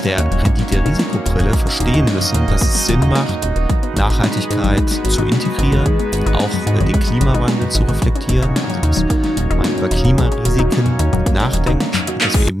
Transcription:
Already playing: A#3 C#4 D#4 F#4 C#5
0.05 F#3, closed hi-hat
0.18 D#2 D#4, closed hi-hat
0.31 D#1 F#3, closed hi-hat
0.45 A#3, kick, closed hi-hat
0.58 F#3, snare, closed hi-hat
0.72 D#1 F#3, closed hi-hat
0.85 D#1 D#4, closed hi-hat
0.99 A#3, snare, closed hi-hat
1.12 F#3, closed hi-hat
1.26 D#1 D#4, closed hi-hat
1.39 D#1 A#3, closed hi-hat, mid tom
1.53 F#3 D#5, kick, closed hi-hat
1.67 C#4, closed hi-hat
1.80 D#1 D#4, closed hi-hat
1.94 D#1 D#4, closed hi-hat
2.07 C#4, snare, closed hi-hat
2.21 F#3, closed hi-hat, mid tom
2.34 D#2 D#4, closed hi-hat
2.48 D#1 F#3, closed hi-hat, mid tom
2.61 A#3, kick, closed hi-hat
2.75 F#3, snare, closed hi-hat
2.88 D#1 F#3, closed hi-hat
3.02 D#1 D#4, closed hi-hat
3.15 A#3, snare, closed hi-hat
3.29 F#3, closed hi-hat, mid tom
3.42 D#1 D#4, closed hi-hat
3.56 D#1 A#3, closed hi-hat
3.69 F#3 G#3 B3 B4, kick, closed hi-hat
3.83 B3, closed hi-hat
3.96 G#1 D#4, kick, closed hi-hat
4.10 G#1 D#4, closed hi-hat
4.23 B3, snare, closed hi-hat
4.37 F#3, closed hi-hat
4.50 G#2 D#4, closed hi-hat
4.64 G#1 F#3, closed hi-hat
4.78 G#3, kick, closed hi-hat
4.91 F#3, snare, closed hi-hat
5.04 G#1 F#3 F#4, closed hi-hat
5.18 G#1 D#4, closed hi-hat
5.32 G#3, snare, closed hi-hat
5.45 F#3, closed hi-hat
5.58 G#1 D#4, closed hi-hat
5.72 G#1 G#3, closed hi-hat, mid tom
5.86 F#3 G#4, kick, closed hi-hat
5.99 B3, closed hi-hat
6.13 G#1 D#4 G#4, closed hi-hat
6.26 G#1 D#4, closed hi-hat
6.40 B3, snare, closed hi-hat
6.53 F#3, closed hi-hat, mid tom
6.67 G#2 D#4, closed hi-hat
6.80 G#1 F#3, closed hi-hat, mid tom
6.94 G#3, kick, closed hi-hat
7.07 F#3, closed hi-hat
7.21 G#1 F#3, closed hi-hat
7.34 G#1 D#4, closed hi-hat
7.48 G#3, snare, closed hi-hat
7.61 F#3, closed hi-hat, mid tom
7.75 G#1 D#4, closed hi-hat
7.88 G#1 G#3, closed hi-hat
8.02 F#3 A#3 C#4 D#4 C#5, kick, closed hi-hat
8.15 C#4, closed hi-hat
8.29 D#1 D#4, kick, closed hi-hat
8.42 D#1 D#4, closed hi-hat
8.56 C#4, snare, closed hi-hat
8.69 F#3, closed hi-hat
8.83 D#2 D#4, closed hi-hat
8.96 D#1 F#3, closed hi-hat
9.10 A#3, kick, closed hi-hat
9.23 F#3, snare, closed hi-hat
9.37 D#1 F#3 F#4, closed hi-hat
9.51 D#1 D#4, closed hi-hat
9.64 A#3, snare, closed hi-hat
9.78 F#3, closed hi-hat
9.91 D#1 D#4, closed hi-hat
10.05 D#1 A#3, closed hi-hat, mid tom
10.18 F#3 G#4, kick, closed hi-hat
10.32 C#4, closed hi-hat
10.45 D#1 D#4 F#4, closed hi-hat
10.59 D#1 D#4, closed hi-hat
10.72 C#4, snare, closed hi-hat
10.86 F#3, closed hi-hat, mid tom
10.99 D#2 D#4, closed hi-hat
11.13 D#1 F#3, closed hi-hat, mid tom
11.26 A#3, kick, closed hi-hat
11.40 F#3, snare, closed hi-hat
11.53 D#1 F#3, closed hi-hat
11.67 D#1 D#4, closed hi-hat
11.80 A#3, snare, closed hi-hat
11.94 F#3, clap, closed hi-hat, mid tom
12.07 D#4 F#4, closed hi-hat
12.21 A#3, clap, closed hi-hat
12.34 F#3 G#3 B3 D#4 F#4 G#4 B4, kick, closed hi-hat, crash

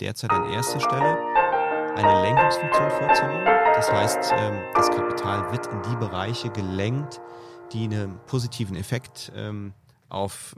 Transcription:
0.29 A#1 A#5 D#6
0.67 F3 A#3 D4
0.83 F5 D6
1.01 F3 A#3 D4 D5 A#5
1.35 D#2 C5 A5
1.52 A#4 G5
1.71 D#3 A#3 D#4
2.03 D#3 A#3 D#4 D#5 A#5
2.37 F2 C5 A5
2.72 D#3 F#3 C4 D#5 C6
3.09 D#3 F#3 C4 C5 A5
3.46 C2 A4 F5
3.65 D#5 A#5
3.87 D#3 F#3 C4
4.30 C5 A5
4.75 A#1 F2 F3 A#3 D4 F4 D6

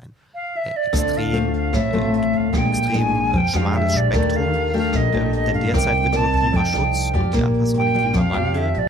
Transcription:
0.35 F5
0.56 E5
0.76 D5
0.93 D2 D3 A3 C4 F4, kick, cross-stick, closed hi-hat
0.97 D5
1.13 F5, closed hi-hat
1.33 A3 C4 F4, closed hi-hat
1.54 F5, closed hi-hat
1.73 A1 A2 E5, kick, cross-stick, closed hi-hat
1.93 A1 A3 C4 F4, closed hi-hat
2.14 E5, closed hi-hat
2.33 D2 F5, closed hi-hat
2.53 A#1 A#2 G#3 D4 G4, kick, cross-stick, closed hi-hat
2.58 G5
2.74 closed hi-hat
2.93 G#3 D4, cross-stick, closed hi-hat
2.98 G#5
3.14 closed hi-hat
3.33 F2 F3 G5, kick, closed hi-hat
3.53 F2 G#3 D4 G4 F5, cross-stick, closed hi-hat
3.73 E5, closed hi-hat
3.93 A#1 D5, closed hi-hat
4.13 D#2 D#3 A3 D4 G4 D5, kick, cross-stick, closed hi-hat
4.33 F5, closed hi-hat
4.53 closed hi-hat
4.73 A3 D4 G4, closed hi-hat
4.78 F5
4.93 A#1 A#2 D#5, kick, cross-stick, closed hi-hat
5.13 A#1 A3 D4 G4, closed hi-hat
5.33 D#5, closed hi-hat
5.52 G2 F5, closed hi-hat
5.73 C2 C4 D#4 A#4 D5 G5, kick, cross-stick, closed hi-hat
5.93 closed hi-hat
6.12 D#4 A#4 D5, cross-stick, closed hi-hat
6.16 A5
6.32 kick, closed hi-hat
6.52 F2 F3 D#4 A4 D5, kick, closed hi-hat
6.56 G5
6.73 C2 D#4 A4 D5, cross-stick, closed hi-hat
6.94 closed hi-hat
7.13 F2 F4 G4 D5, kick, closed hi-hat
7.33 A#1 A#3, kick, cross-stick, closed hi-hat
7.54 closed hi-hat
7.74 G5, closed hi-hat
7.94 F4 G4 D5, closed hi-hat
8.13 F2 F3 F5, kick, cross-stick, closed hi-hat
8.33 F2 F4 G4 D5, closed hi-hat
8.54 E5, closed hi-hat
8.74 A1 D5, closed hi-hat

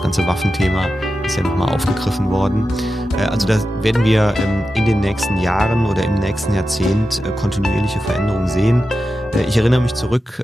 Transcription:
Already playing: D2 B3 D4 F#4 G#4 C6
0.18 D4 F#4 G#4 G5, closed hi-hat
0.41 G5
0.59 C#2 D4 F#4 G#4 E5, kick, closed hi-hat
0.83 C5
1.02 D4 F#4 G4 G#4
1.24 G4
1.45 D4 E4 F#4 G#4, closed hi-hat
1.68 C4
1.85 B1 B3 D4 F#4, snare, closed hi-hat
1.90 G#4
2.28 D4 F#4 G#4
2.70 D4 F#4 B4, kick, closed hi-hat
3.10 A1 A3 C#4 E4 G4, kick, closed hi-hat
3.14 G4 B4
3.54 C#4 G4 B4
3.94 C#4 G4 C5, closed hi-hat
3.98 A4
4.34 C#2 C#4 G4 E5, closed hi-hat
4.38 B4, snare
4.77 C#4 G4 B4 G5
5.17 C#4 G4 B4, closed hi-hat
5.23 A5
5.58 D2 G3 A#3 C#4 E4 F#4 C5 A5, kick, closed hi-hat
5.99 A3 C4 E4 F#4 C5
6.43 E4 F#4 C5, closed hi-hat
6.81 C2 E4 F#4 C5, closed hi-hat
6.86 snare
7.23 E4 F#4 C5
7.63 E4 F#4 C5 A5, kick, closed hi-hat
8.04 B1 G#3 D4 F#4 G#4 D5, kick, closed hi-hat
8.10 E5
8.48 F#4 G#4 D5
8.90 F#4 G#4 C5 D5, closed hi-hat
9.32 C#2 F#4 G#4 D5, snare, closed hi-hat
9.73 F#4 G#4 D5

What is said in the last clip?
ganze Waffenthema ist ja nochmal aufgegriffen worden. Also da werden wir ähm, in den nächsten Jahren oder im nächsten Jahrzehnt kontinuierliche Veränderungen sehen. Ich erinnere mich zurück